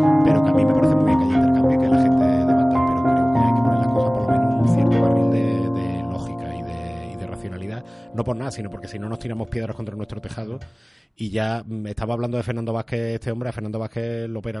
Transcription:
0.00 1.03 G#2 soft
0.00 0.28 C#3 soft
0.00 0.27 D#3 soft
0.00 0.55 C4 soft
0.00 1.10 D#4 soft
0.00 0.55 C5 soft
0.00 1.10 C#5 soft
0.00 0.28 D#5 soft
0.00 0.03 G#5 soft
0.00 0.44 G#5 soft
0.00 1.10 C6 medium
0.27 0.69 D#3 soft
0.27 0.70 D#5 soft
0.55 0.97 C4 soft
0.55 0.97 C5 soft
0.82 1.08 D#3 soft
0.82 1.08 D#5 soft
1.08 4.58 F2 soft
1.08 1.52 A#5 soft
1.35 1.79 C3 soft
1.35 1.79 F5 soft
1.64 2.08 C4 soft
1.64 2.08 C5 soft
1.91 2.36 C3 soft
1.91 2.36 F5 soft
2.21 2.48 D#5 soft
2.48 2.94 C3 soft
2.48 2.94 F5 soft
2.75 3.23 C6 soft
3.04 3.53 C3 soft
3.04 3.54 F5 soft
3.35 3.66 A#2 soft
3.35 3.85 A#5 soft
3.65 4.16 C3 soft
3.65 4.16 F5 soft
3.96 4.47 C4 soft
3.96 4.47 C5 soft
4.28 4.61 C3 soft
4.28 4.60 F5 soft
4.59 9.33 A#2 soft
4.68 9.42 F3 soft
4.76 9.50 C#4 soft
4.85 9.59 F4 soft
4.94 9.67 A#4 soft
5.02 9.76 C#5 soft

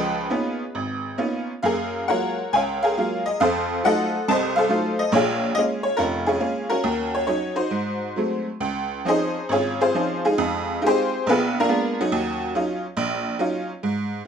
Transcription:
0.00 0.25 C#2 medium
0.00 0.26 F3 medium
0.00 1.17 G#4 medium
0.00 1.17 B4 medium
0.00 1.16 D#5 medium
0.30 0.62 A#3 soft
0.30 0.62 B3 soft
0.30 0.62 C#4 soft
0.30 0.62 D#4 soft
0.30 0.62 F4 soft
0.75 1.13 G#1 medium
1.18 1.50 A#3 soft
1.18 1.50 B3 soft
1.18 1.50 C#4 soft
1.18 1.50 D#4 soft
1.18 1.50 F4 soft
1.63 2.02 F#2 medium
1.63 2.02 A#3 medium
1.63 2.50 G#4 medium
1.63 2.08 A#4 medium
1.63 2.05 F5 medium
2.08 2.40 F#3 soft
2.08 2.40 G#3 soft
2.08 2.40 A#3 soft
2.08 2.41 F4 medium
2.08 2.82 A#4 medium
2.08 2.54 C#5 medium
2.08 2.54 F#5 medium
2.53 2.92 C#2 medium
2.53 3.38 C#5 medium
2.53 2.81 F5 medium
2.53 2.60 G#5 medium
2.83 3.38 G#4 medium
2.83 3.37 A#4 soft
2.83 3.23 F5 medium
2.97 3.28 F#3 soft
2.97 3.28 G#3 soft
2.97 3.28 A#3 soft
2.97 3.28 F4 medium
3.26 3.41 D#5 medium
3.40 3.78 F2 medium
3.40 3.85 A4 medium
3.40 4.24 C5 medium
3.40 3.81 F5 medium
3.84 4.15 F#3 soft
3.84 4.15 A3 soft
3.84 4.15 D#4 soft
3.84 4.15 F4 medium
3.84 4.57 A4 medium
3.84 4.29 D#5 medium
3.84 4.25 F#5 medium
4.28 4.65 C2 medium
4.28 4.65 C3 medium
4.28 4.56 C5 medium
4.28 4.98 D#5 medium
4.28 4.35 A5 loud
4.56 5.10 A4 medium
4.56 5.10 C5 medium
4.56 5.00 F5 medium
4.69 5.00 F#3 soft
4.69 5.00 A3 soft
4.69 5.00 D#4 soft
4.69 5.00 F4 medium
4.99 5.12 D#5 medium
5.12 5.50 A#1 medium
5.12 5.50 A#2 medium
5.12 5.96 F4 medium
5.12 5.96 G#4 medium
5.12 5.53 C#5 medium
5.55 5.86 G#3 medium
5.55 5.87 A#3 soft
5.55 5.87 C#4 medium
5.55 5.61 D#5 loud
5.83 5.98 C#5 medium
5.97 6.36 F1 medium
5.97 6.27 C#4 medium
5.97 6.26 F4 medium
5.97 6.03 A#4 medium
6.26 6.39 C#4 medium
6.26 6.81 F4 soft
6.26 6.71 G#4 medium
6.40 6.71 G#3 soft
6.40 6.71 A#3 soft
6.40 6.70 C#4 medium
6.70 7.26 C#4 soft
6.70 7.53 F#4 medium
6.70 7.11 A#4 medium
6.84 7.22 D#2 medium
7.15 7.25 C#5 medium
7.27 7.58 F#3 soft
7.27 7.58 C#4 soft
7.27 7.54 D#4 soft
7.27 7.54 C#5 medium
7.56 8.42 D#4 soft
7.56 8.42 F#4 soft
7.56 8.42 C5 medium
7.71 8.10 G#2 medium
8.16 8.48 F#3 soft
8.16 8.48 G#3 soft
8.16 8.49 A3 soft
8.16 8.49 C4 soft
8.60 9.00 C#2 medium
9.05 9.37 F3 soft
9.05 9.37 C4 soft
9.05 9.38 C#4 soft
9.05 9.08 D#4 soft
9.05 9.49 G#4 medium
9.05 9.49 C5 medium
9.05 9.48 D#5 medium
9.09 9.49 D#4 medium
9.49 9.88 G#1 medium
9.49 9.80 C#4 medium
9.49 9.80 F4 medium
9.49 9.80 G#4 medium
9.49 9.80 C#5 medium
9.81 9.93 C4 medium
9.81 10.22 F4 medium
9.81 10.22 G#4 medium
9.81 10.22 C5 medium
9.94 10.26 F3 soft
9.94 10.26 C4 soft
9.94 10.26 C#4 soft
9.94 10.24 D#4 soft
10.25 10.78 G#3 soft
10.25 10.79 D#4 medium
10.25 10.79 F4 medium
10.25 10.78 G#4 medium
10.38 10.76 F2 medium
10.81 11.12 G#3 soft
10.81 11.13 D#4 soft
10.81 11.13 F4 soft
10.81 10.85 G4 medium
10.86 11.26 C4 medium
10.86 11.25 G4 medium
10.86 11.25 G#4 medium
10.86 11.25 C5 medium
11.27 11.64 A#1 medium
11.27 11.56 B3 medium
11.27 11.56 F4 medium
11.27 11.56 G#4 medium
11.27 11.56 B4 medium
11.60 11.67 A#3 medium
11.60 11.68 D4 medium
11.60 11.98 F4 medium
11.60 11.98 A#4 medium
11.68 11.99 G#3 medium
11.68 11.99 A#3 soft
11.68 11.99 B3 soft
11.68 11.99 D4 medium
12.01 12.53 F#3 medium
12.01 12.52 C#4 medium
12.01 12.52 D#4 medium
12.01 12.52 F#4 medium
12.12 12.49 D#2 medium
12.55 12.84 F#3 medium
12.55 12.84 C#4 soft
12.55 12.84 D#4 soft
12.55 12.85 F4 medium
12.97 13.34 A#1 medium
13.39 13.70 F#3 medium
13.39 13.70 C#4 soft
13.39 13.70 D#4 medium
13.39 13.70 F4 medium
13.83 14.21 G#2 medium

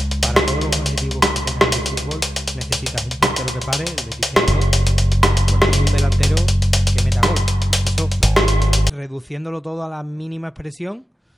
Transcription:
0.00 4.46 C#2 medium
0.11 closed hi-hat soft
0.23 closed hi-hat medium
0.36 cross-stick medium
0.36 closed hi-hat soft
0.48 closed hi-hat soft
0.61 closed hi-hat soft
0.72 closed hi-hat medium
0.86 closed hi-hat soft
0.98 closed hi-hat soft
1.11 closed hi-hat soft
1.22 cross-stick medium
1.22 closed hi-hat medium
1.36 closed hi-hat soft
1.47 closed hi-hat soft
1.61 cross-stick medium
1.61 closed hi-hat soft
1.72 closed hi-hat medium
1.86 closed hi-hat soft
1.97 closed hi-hat soft
2.11 closed hi-hat soft
2.22 closed hi-hat medium
2.36 closed hi-hat soft
2.48 closed hi-hat soft
2.61 closed hi-hat soft
2.72 closed hi-hat medium
2.86 closed hi-hat soft
2.98 closed hi-hat soft
3.11 closed hi-hat soft
3.23 cross-stick medium
3.23 closed hi-hat medium
3.36 closed hi-hat soft
3.48 closed hi-hat soft
3.61 closed hi-hat soft
3.73 closed hi-hat medium
3.87 closed hi-hat soft
3.98 closed hi-hat soft
4.12 closed hi-hat soft
4.23 closed hi-hat medium
4.36 cross-stick medium
4.36 closed hi-hat soft
4.48 8.21 F#1 medium
4.48 closed hi-hat soft
4.61 closed hi-hat soft
4.73 closed hi-hat medium
4.87 closed hi-hat soft
4.98 closed hi-hat soft
5.12 closed hi-hat soft
5.23 cross-stick medium
5.23 closed hi-hat medium
5.37 closed hi-hat soft
5.48 closed hi-hat soft
5.62 cross-stick medium
5.62 closed hi-hat soft
5.73 closed hi-hat medium
5.87 closed hi-hat soft
5.98 closed hi-hat soft
6.12 closed hi-hat soft
6.23 closed hi-hat medium
6.37 closed hi-hat soft
6.48 closed hi-hat soft
6.62 closed hi-hat soft
6.73 closed hi-hat medium
6.87 closed hi-hat soft
6.98 closed hi-hat soft
7.12 closed hi-hat soft
7.23 cross-stick medium
7.23 closed hi-hat medium
7.36 closed hi-hat soft
7.48 closed hi-hat soft
7.62 closed hi-hat soft
7.73 closed hi-hat medium
7.87 closed hi-hat soft
7.98 closed hi-hat soft
8.12 closed hi-hat soft
8.23 8.90 G#1 medium
8.23 closed hi-hat medium
8.36 cross-stick medium
8.36 closed hi-hat soft
8.48 closed hi-hat medium
8.62 closed hi-hat soft
8.73 closed hi-hat medium
8.87 closed hi-hat soft

